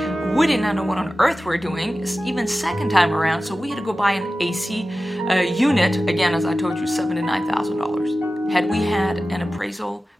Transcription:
Already playing: harp D#2 F3 D#4, alto saxophone D#4
0.03 harp F#3 G#3 C#4 F4
1.64 harp F#3 G#3 C#4 F4
2.18 harp G#4 G#5
2.70 harp G#2 B4 B5
2.97 harp G#3
3.21 harp A#3
3.47 harp B3
3.70 harp A#3 C#5 C#6
3.98 harp G#3
4.21 harp A#3 B4 B5
4.48 harp F#3
4.72 harp A#3
4.97 harp G#3
5.19 harp A#3 A#4 A#5
5.45 harp F#3
5.69 harp G#2 G#4 G#5
5.94 harp B3
6.19 harp D#4
6.45 harp E4
6.70 harp D#4 F#4 F#5
6.99 harp B3
7.22 harp D#4 B4 B5
7.50 harp G#3
7.75 harp D#4
7.99 harp B3
8.21 harp D#4 F#4 F#5
8.47 harp G#3
8.69 harp F2 G#4 G#5
8.96 harp G3
9.21 harp C4
9.45 harp D4

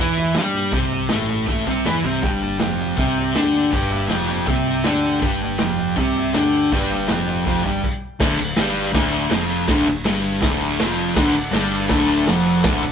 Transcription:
0.00 picked electric bass E2, distorted electric guitar E3 E4
0.17 floor tom
0.35 picked electric bass G2, distorted electric guitar G3 G4, snare, floor tom
0.54 floor tom
0.72 picked electric bass C2, distorted electric guitar C3 C4, kick, floor tom
0.92 floor tom
1.09 picked electric bass A1, distorted electric guitar A2 A3, snare, floor tom
1.29 floor tom
1.47 picked electric bass A1, distorted electric guitar A2 A3, kick, floor tom
1.66 picked electric bass C2, distorted electric guitar C3 C4, kick, floor tom
1.85 picked electric bass E2, distorted electric guitar E3 E4, snare, floor tom
2.04 picked electric bass C2, distorted electric guitar C3 C4, floor tom
2.22 picked electric bass G1, distorted electric guitar G2 G3, transistor combo organ G4 D5 G5, kick, floor tom
2.41 transistor combo organ G4 D5 A5, floor tom
2.60 picked electric bass F1, distorted electric guitar F2 F3, transistor combo organ G4 D5, snare, floor tom
2.64 transistor combo organ G5
2.80 floor tom
2.98 picked electric bass C2, distorted electric guitar C3 C4, transistor combo organ G4 D5 G5, kick, floor tom
3.18 floor tom
3.35 picked electric bass D2, distorted electric guitar D3 D4, transistor combo organ G4 D5 G5, snare, floor tom
3.54 floor tom
3.71 picked electric bass G1, distorted electric guitar G2 G3, transistor combo organ G4 D5, kick, floor tom
3.75 transistor combo organ G5
3.90 transistor combo organ G4 D5 E5, floor tom
4.09 picked electric bass F1, distorted electric guitar F2 F3, transistor combo organ G4 D5, snare, floor tom
4.13 transistor combo organ G5
4.28 floor tom
4.44 picked electric bass C2, distorted electric guitar C3, transistor combo organ G4 D5 G5, kick, floor tom
4.48 distorted electric guitar C4
4.66 floor tom
4.84 picked electric bass D2, distorted electric guitar D3 D4, transistor combo organ G4 D5 G5, snare, floor tom
5.04 floor tom
5.20 picked electric bass G1, distorted electric guitar G2 G3, transistor combo organ G4 D5 G5, kick, floor tom
5.41 transistor combo organ G4 D5 G5, floor tom
5.59 picked electric bass F1, distorted electric guitar F2 F3, transistor combo organ G4 D5 G5, snare, floor tom
5.78 floor tom
5.96 picked electric bass C2, distorted electric guitar C3 C4, transistor combo organ G4 D5 E5, kick, floor tom
6.16 floor tom
6.33 picked electric bass D2, distorted electric guitar D3 D4, transistor combo organ G4 D5 G5, snare, floor tom
6.54 floor tom
6.72 picked electric bass G1, distorted electric guitar G2 G3, transistor combo organ G4 D5 G5, kick, floor tom
6.91 transistor combo organ G4 D5 G5, floor tom
7.08 picked electric bass F1, distorted electric guitar F2 F3, transistor combo organ G4 D5 G5, snare, floor tom
7.27 floor tom
7.45 picked electric bass F1, distorted electric guitar F2 F3, transistor combo organ G4 D5 G5, kick, floor tom
7.64 picked electric bass G1, distorted electric guitar G2 G3, kick, floor tom
7.84 kick, crash
8.20 picked electric bass D1, distorted electric guitar D2 D3, kick, snare, crash
8.37 picked electric bass D1, distorted electric guitar D2, ride, tambourine
8.56 picked electric bass G1, distorted electric guitar G2 G3, snare, ride, tambourine
8.76 ride, tambourine
8.92 picked electric bass D1, distorted electric guitar D2 D3, kick, snare, ride
9.13 ride, tambourine
9.30 picked electric bass F1, distorted electric guitar F2 F3, snare, ride, tambourine
9.41 tambourine
9.50 ride
9.68 picked electric bass D1, distorted electric guitar D2 D3, kick, snare, ride
9.87 picked electric bass D1, distorted electric guitar D2, ride
10.05 picked electric bass G1, distorted electric guitar G2 G3, snare, ride, tambourine
10.15 tambourine
10.24 ride, tambourine
10.41 picked electric bass D1, distorted electric guitar D2 D3, kick, snare, ride, tambourine
10.61 ride, tambourine
10.80 picked electric bass F1, distorted electric guitar F2 F3, snare, ride, tambourine
10.90 tambourine
10.98 ride, tambourine
11.16 picked electric bass D1, distorted electric guitar D2 D3, transistor combo organ A4 D5 F#5, kick, snare, crash
11.34 picked electric bass D1, distorted electric guitar D2, ride, tambourine
11.49 picked electric bass G1, distorted electric guitar G2 G3, transistor combo organ A4 D5 A5, snare, ride
11.54 tambourine
11.72 ride, tambourine
11.88 picked electric bass D1, distorted electric guitar D2 D3, transistor combo organ A4 D5 A5, kick, snare, ride
12.09 ride, tambourine
12.26 picked electric bass F1, distorted electric guitar F2 F3, transistor combo organ A4 D5, snare, ride, tambourine
12.30 transistor combo organ F#5
12.37 tambourine
12.46 ride
12.60 transistor combo organ A4 D5 F#5, snare, ride
12.65 picked electric bass D1, distorted electric guitar D2 D3, kick
12.74 tambourine
12.82 picked electric bass D1, distorted electric guitar D2, ride, tambourine

